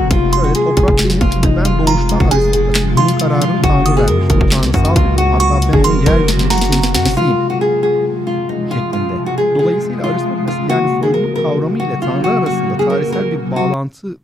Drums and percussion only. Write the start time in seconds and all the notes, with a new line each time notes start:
0.11 kick, closed hi-hat
0.33 closed hi-hat
0.55 closed hi-hat
0.77 kick, closed hi-hat
0.88 kick
0.98 snare, clap, closed hi-hat
1.10 snare
1.21 kick, closed hi-hat
1.32 closed hi-hat
1.43 kick, closed hi-hat
1.65 closed hi-hat
1.87 closed hi-hat
2.09 closed hi-hat
2.20 kick
2.31 closed hi-hat
2.53 closed hi-hat
2.75 snare, clap, closed hi-hat
2.97 closed hi-hat
3.08 closed hi-hat
3.19 closed hi-hat
3.42 closed hi-hat
3.64 kick, closed hi-hat
3.86 closed hi-hat
4.08 closed hi-hat
4.30 kick, closed hi-hat
4.41 kick
4.51 snare, clap, closed hi-hat
4.63 snare
4.74 kick, closed hi-hat
4.85 closed hi-hat
4.96 kick, closed hi-hat
5.18 closed hi-hat
5.40 closed hi-hat
5.62 closed hi-hat
5.73 kick
5.84 closed hi-hat
6.06 kick, closed hi-hat
6.28 snare, closed hi-hat
6.39 snare
6.50 snare, closed hi-hat
6.58 snare, closed hi-hat
6.65 closed hi-hat
6.72 snare, closed hi-hat
6.83 snare
6.94 snare, closed hi-hat
7.05 snare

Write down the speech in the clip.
şöyle toprak benim çünkü ben doğuştan aristokratım. Bunun kararını Tanrı vermiş. Bu tanrısal bir durum. Hatta ben onun yeryüzündeki temsilcisiyim şeklinde. Dolayısıyla aristokrasi yani soyluluk kavramı ile Tanrı arasında tarihsel bir bağlantı